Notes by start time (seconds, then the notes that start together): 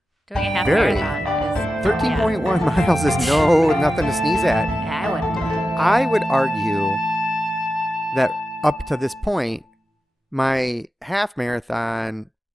0.35 G2 G4 B4 D5 G5 B5, bombo low
0.65 D3 B4 D5 G5 B5, bombo rim, bombo low
0.73 G5
0.80 B4 D5 E5 B5, bombo low
0.95 G3 B4 D5 G5 B5, bombo low
1.25 D3 B4 D5 G5 B5, bombo rim
1.41 B4 D5 B5, bombo low
1.55 A2 E4 A4 C5 E5 A5, bombo low
1.85 E3 E4 A4 E5 A5, bombo rim, bombo low
2.00 E4 A4 A5, bombo low
2.15 C4 E4 A4 E5 A5, bombo low
2.45 E3 E4 A4 E5 A5, bombo rim
2.61 E4 A4 A5, bombo low
2.70 A5
2.76 F2 A4 C5 F5 G5, bombo low
3.07 C3 A4 C5 F5, bombo rim, bombo low
3.15 G5
3.22 C5 F5, bombo low
3.37 F3 A4 C5 F5, bombo low
3.62 A5
3.68 C3 A4 C5 F5 G5, bombo rim
3.84 C5 F5, bombo low
4.00 A2 E4 A4 C5 E5 A5, bombo low
4.34 E3 E4 A4 E5 A5, bombo low
4.50 E4 A4 A5, bombo low
4.68 C4 E4 A4 E5 A5, bombo low
5.04 E3 E4 A4 E5 A5, bombo rim
5.22 E4 A4 A5, bombo low
5.26 A2
5.32 E3
5.36 A3 C5
5.41 E4 E5 A5, bombo low
5.46 E4
5.50 A4 C5 A5
5.56 E5